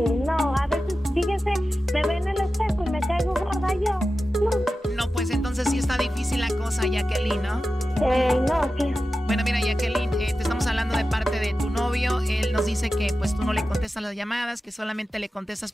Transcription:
0.06 2.31 C#2 loud
0.06 0.23 C#4 medium
0.06 kick loud
0.06 shaker soft
0.25 shaker soft
0.39 0.70 C#4 loud
0.39 low woodblock medium
0.39 shaker medium
0.56 kick loud
0.56 closed hi-hat soft
0.56 shaker soft
0.72 1.03 G#4 medium
0.72 snare loud
0.72 shaker soft
0.90 closed hi-hat soft
0.90 shaker soft
1.05 1.21 C#4 medium
1.05 kick medium
1.05 shaker medium
1.23 1.54 G#4 medium
1.23 closed hi-hat soft
1.23 shaker soft
1.39 shaker soft
1.55 1.86 F#4 medium
1.55 closed hi-hat soft
1.55 shaker soft
1.72 shaker medium
1.88 2.03 B4 medium
1.88 closed hi-hat medium
1.88 shaker soft
2.04 2.35 G#4 medium
2.04 snare loud
2.04 shaker soft
2.22 shaker soft
2.36 4.62 C#2 medium
2.36 2.53 G#4 medium
2.36 shaker medium
2.54 closed hi-hat medium
2.54 shaker soft
2.69 2.86 G#3 medium
2.69 kick loud
2.69 shaker soft
2.86 3.18 B3 medium
2.86 shaker soft
3.02 low woodblock medium
3.02 shaker medium
3.19 3.34 B4 medium
3.19 kick loud
3.19 closed hi-hat soft
3.19 shaker soft
3.36 snare loud
3.36 shaker soft
3.52 3.67 C#4 medium
3.52 closed hi-hat soft
3.52 shaker soft
3.68 3.85 G#4 medium
3.68 kick medium
3.68 shaker medium
3.86 closed hi-hat soft
3.86 low woodblock medium
3.86 shaker soft
4.01 4.18 G#3 medium
4.01 shaker soft
4.19 closed hi-hat soft
4.19 shaker soft
4.35 4.50 G#4 medium
4.35 shaker medium
4.52 4.67 B4 medium
4.52 closed hi-hat medium
4.52 shaker soft
4.67 snare loud
4.67 shaker soft
4.85 4.99 G#4 medium
4.85 kick loud
4.85 shaker soft
5.00 5.27 E2 medium
5.00 kick medium
5.00 shaker medium
5.17 5.32 E4 medium
5.17 closed hi-hat medium
5.17 shaker soft
5.32 7.59 C#2 loud
5.32 5.50 C#4 medium
5.32 13.85 F#4 medium
5.32 13.85 F#5 medium
5.32 kick loud
5.32 shaker soft
5.52 shaker soft
5.66 5.98 C#4 medium
5.66 frame drum medium
5.66 low woodblock medium
5.66 shaker medium
5.84 kick loud
5.84 closed hi-hat soft
5.84 shaker soft
5.99 6.31 G#4 medium
5.99 snare loud
5.99 shaker soft
6.17 closed hi-hat soft
6.17 shaker soft
6.32 6.48 C#4 medium
6.32 kick medium
6.32 shaker medium
6.50 6.81 G#4 medium
6.50 closed hi-hat soft
6.50 shaker soft
6.66 shaker soft
6.82 7.14 F#4 medium
6.82 closed hi-hat soft
6.82 shaker soft
6.99 shaker medium
7.15 7.30 B4 medium
7.15 closed hi-hat medium
7.15 shaker soft
7.30 7.62 G#4 medium
7.30 snare medium
7.30 shaker soft
7.49 shaker soft
7.64 9.90 C#2 medium
7.64 7.81 G#4 medium
7.64 shaker medium
7.81 closed hi-hat medium
7.81 shaker soft
7.97 8.13 G#3 medium
7.97 kick loud
7.97 shaker soft
8.15 8.46 B3 medium
8.15 shaker soft
8.29 frame drum medium
8.29 low woodblock medium
8.29 shaker medium
8.47 8.62 B4 medium
8.47 kick loud
8.47 closed hi-hat soft
8.47 shaker soft
8.63 snare loud
8.63 shaker soft
8.80 8.95 C#4 medium
8.80 closed hi-hat soft
8.80 shaker soft
8.96 9.12 C#4 medium
8.96 kick soft
8.96 shaker medium
9.13 closed hi-hat soft
9.13 low woodblock medium
9.13 shaker soft
9.29 9.46 G#3 medium
9.29 shaker soft
9.46 closed hi-hat soft
9.46 shaker soft
9.62 9.78 G#4 medium
9.62 shaker medium
9.79 9.94 B4 medium
9.79 closed hi-hat medium
9.79 shaker soft
9.95 10.56 C#2 loud
9.95 snare medium
9.95 shaker soft
10.12 10.27 G#4 medium
10.12 kick loud
10.12 shaker soft
10.28 kick medium
10.28 shaker medium
10.45 10.59 E4 medium
10.45 closed hi-hat medium
10.45 frame drum medium
10.45 shaker soft
10.61 12.86 C#2 loud
10.61 10.78 C#4 medium
10.61 kick loud
10.61 shaker soft
10.79 shaker soft
10.93 11.25 C#4 loud
10.93 frame drum medium
10.93 low woodblock medium
10.93 shaker medium
11.11 kick loud
11.11 closed hi-hat medium
11.11 shaker soft
11.26 11.58 G#4 medium
11.26 snare loud
11.26 shaker soft
11.44 closed hi-hat soft
11.44 shaker soft
11.60 11.76 C#4 medium
11.60 kick medium
11.60 shaker medium
11.77 12.08 G#4 medium
11.77 closed hi-hat medium
11.77 shaker soft
11.93 shaker soft
12.10 12.41 F#4 medium
12.10 closed hi-hat soft
12.10 shaker soft
12.26 shaker medium
12.43 12.58 B4 medium
12.43 closed hi-hat medium
12.43 shaker soft
12.58 12.90 G#4 medium
12.58 snare loud
12.58 shaker soft
12.76 shaker soft
12.91 13.85 C#2 loud
12.91 13.08 G#4 medium
12.91 shaker medium
13.09 closed hi-hat medium
13.09 shaker soft
13.24 13.41 G#3 medium
13.24 kick loud
13.24 shaker soft
13.42 13.73 B3 medium
13.42 shaker soft
13.57 frame drum medium
13.57 low woodblock medium
13.57 shaker medium
13.75 13.85 B4 medium
13.75 kick loud
13.75 closed hi-hat medium
13.75 shaker soft

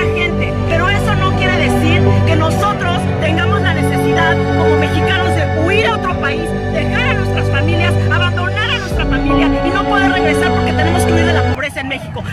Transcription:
0.00 2.80 G1 soft
0.00 2.84 G1 medium
0.00 2.80 G2 medium
0.00 2.80 B3 soft
0.00 2.80 G4 medium
0.00 2.84 G4 soft
0.00 2.84 B4 soft
0.00 2.04 D5 soft
0.00 2.80 D5 soft
0.00 2.84 D5 soft
0.00 0.52 B5 soft
0.00 2.04 D6 soft
1.34 3.57 F#5 soft
2.06 4.31 G4 soft
2.06 4.31 B5 soft
2.82 5.83 F#1 soft
2.82 5.88 F#1 medium
2.82 5.84 F#2 soft
2.82 5.84 C#4 soft
2.82 5.87 A4 soft
2.82 5.83 A4 medium
2.82 5.87 C#5 soft
2.82 5.87 F#5 soft
2.82 5.84 F#5 soft
2.82 8.49 A6 soft
2.82 7.74 A#6 soft
5.86 8.91 G1 medium
5.86 8.71 G1 soft
5.86 8.71 G2 soft
5.86 8.67 B3 soft
5.86 8.67 G4 soft
5.86 8.91 B4 soft
5.86 8.91 D5 soft
5.86 8.68 D5 soft
5.86 8.91 G5 soft
5.86 reverse cymbal soft
8.91 11.55 F#1 medium
8.91 11.55 F#2 soft
8.91 10.40 C#4 medium
8.91 11.55 A4 soft
8.91 11.55 C#5 soft
8.91 11.55 F#5 soft
8.91 11.55 F#6 soft
8.91 impact soft
9.29 11.53 C#5 soft
9.29 11.53 C#6 soft
9.68 11.55 G#6 soft
10.43 11.55 B3 medium
10.43 11.55 A6 soft

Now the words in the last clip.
gente, pero eso no quiere decir que nosotros tengamos la necesidad como mexicanos de huir a otro país, dejar a nuestras familias, abandonar a nuestra familia y no poder regresar porque tenemos que huir de la pobreza en México.